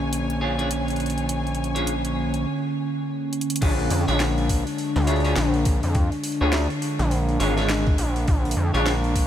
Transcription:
Already playing: A#1 D3 A#3 C#4 C#5 G#5
0.13 closed hi-hat
0.30 closed hi-hat
0.41 D4 F4 G#4 C#5
0.58 D4 F4 G#4 C#5, closed hi-hat
0.71 closed hi-hat
0.88 closed hi-hat
0.90 closed hi-hat
0.96 closed hi-hat
1.00 closed hi-hat
1.06 closed hi-hat
1.10 closed hi-hat
1.18 closed hi-hat
1.29 closed hi-hat
1.47 closed hi-hat
1.55 closed hi-hat
1.64 closed hi-hat
1.75 D4 F4 G#4 C#5, closed hi-hat
1.87 closed hi-hat
2.05 closed hi-hat
2.34 closed hi-hat
3.33 closed hi-hat
3.41 closed hi-hat
3.50 closed hi-hat
3.56 closed hi-hat
3.61 A#1 D3 G#3 D4 F4 G#4 C#5, kick, open hi-hat, crash
3.79 open hi-hat
3.90 F2, open hi-hat
4.08 A#1 D4 F4 G#4 C#5, open hi-hat
4.20 snare, open hi-hat
4.38 open hi-hat
4.49 kick, open hi-hat
4.67 open hi-hat
4.78 open hi-hat
4.96 D2, snare, open hi-hat
4.99 open hi-hat
5.02 open hi-hat
5.04 C#5, open hi-hat
5.07 D4 F4 G#4, open hi-hat
5.16 open hi-hat
5.20 open hi-hat
5.24 D4 F4 G#4 C#5, open hi-hat
5.36 A#1, snare, open hi-hat
5.54 open hi-hat
5.65 kick, open hi-hat
5.83 F2, open hi-hat
5.95 kick, open hi-hat
6.12 open hi-hat
6.24 open hi-hat
6.32 open hi-hat
6.41 D2 D4 F4 G#4 C#5
6.53 snare, open hi-hat
6.70 open hi-hat
6.82 open hi-hat
6.99 A#1, snare, open hi-hat
7.11 open hi-hat
7.29 open hi-hat
7.40 G#1 D4 F4 G#4 C#5, open hi-hat
7.57 D4 F4 G#4 C#5, snare, open hi-hat
7.69 snare, open hi-hat
7.87 kick, open hi-hat
7.98 A#1, open hi-hat
8.16 open hi-hat
8.28 A#1, kick, open hi-hat
8.45 open hi-hat
8.51 open hi-hat
8.57 F2
8.74 A#1 D4 F4 G#4 C#5, open hi-hat
8.86 snare, open hi-hat
9.04 open hi-hat
9.16 kick, open hi-hat

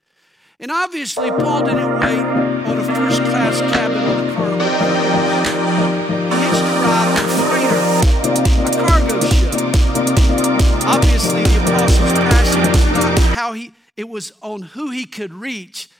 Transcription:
1.17 C4 A#4 D5 D#5 F5
1.37 C3 A#3 D#4 F4 D5
1.70 C3 A#3 D#4 F4 D5
2.01 C3 A#3 D#4 F4 D5, clap
2.24 C4 A#4 D5 D#5 F5
2.35 C3 A#3 D#4 F4 D5
2.66 C3 A#3 D#4 F4 D5
2.88 C4 A#4 D5 D#5 F5
3.09 C3 A#3 D#4 F4 D5
3.42 C3 A#3 D#4 F4 D5
3.73 C3 A#3 D#4 F4 D5, clap
3.95 C4 A#4 D5 D#5 F5
4.06 C3 A#3 D#4 F4 D5
4.37 F3 D#4 G4 A#4 D5
4.60 F3 C4 A#4 D5 D#5 G5
4.80 F3 D#4 G4 A#4 D5
5.13 F3 D#4 G4 A#4 D5
5.44 F3 D#4 G4 A#4 D5, clap
5.67 F3 C4 A#4 D5 D#5 G5
5.77 F3 D#4 G4 A#4 D5
6.09 F3 D#4 G4 A#4 D5
6.31 F3 C4 A#4 D5 D#5 G5
6.51 F3 D#4 G4 A#4 D5
6.85 F3 D#4 G4 A#4 D5
7.16 F3 D#4 G4 A#4 D5, clap, swell
7.37 F3 C4 D#4 G4 A#4 D5 D#5 A#5
7.50 F3 C4 A#4 D5 D#5 A#5
7.70 F3 D#4 G4 A#4 D5
8.02 C3 A#3 C4 D#4 F4 A#4 D5 D#5 F5 D6, kick, snare, closed hi-hat, riser
8.23 C3 A#3 D#4 F4 D5, closed hi-hat
8.36 closed hi-hat
8.45 kick, snare, closed hi-hat
8.56 C3 A#3 D#4 F4 D5
8.67 closed hi-hat
8.73 closed hi-hat
8.87 C3 A#3 D#4 F4 D5, kick, snare, closed hi-hat
9.09 C4 A#4 D5 D#5 F5, closed hi-hat
9.20 C3 A#3 D#4 F4 D5, closed hi-hat
9.31 kick, snare, closed hi-hat
9.51 C3 A#3 D#4 F4 D5, closed hi-hat
9.58 closed hi-hat
9.74 C4 A#4 D5 D#5 F5, kick, snare, closed hi-hat
9.94 C3 A#3 D#4 F4 D5, closed hi-hat
10.07 closed hi-hat
10.17 kick, snare, closed hi-hat
10.27 C3 A#3 D#4 F4 D5
10.38 closed hi-hat
10.44 closed hi-hat
10.59 C3 A#3 D#4 F4 D5, kick, snare, closed hi-hat
10.81 C4 A#4 D5 D#5 F5, closed hi-hat
10.92 C3 A#3 D#4 F4 D5, closed hi-hat
11.02 kick, snare, closed hi-hat
11.23 F3 D#4 G4 A#4 D5, closed hi-hat
11.30 closed hi-hat
11.45 F2 F3 C4 D#4 G4 A#4 D5 D#5 G5, kick, snare, closed hi-hat
11.66 F3 D#4 G4 A#4 D5, closed hi-hat
11.79 closed hi-hat
11.88 kick, snare, closed hi-hat
11.99 F3 D#4 G4 A#4 D5
12.10 closed hi-hat
12.16 closed hi-hat
12.30 F3 D#4 G4 A#4 D5, kick, snare, closed hi-hat
12.52 F3 C4 A#4 D5 D#5 G5, closed hi-hat
12.63 F3 D#4 G4 A#4 D5, closed hi-hat
12.74 kick, snare, closed hi-hat
12.94 F3 D#4 G4 A#4 D5, closed hi-hat
13.01 closed hi-hat
13.17 F3 C4 A#4 D5 D#5 G5, kick, snare, closed hi-hat

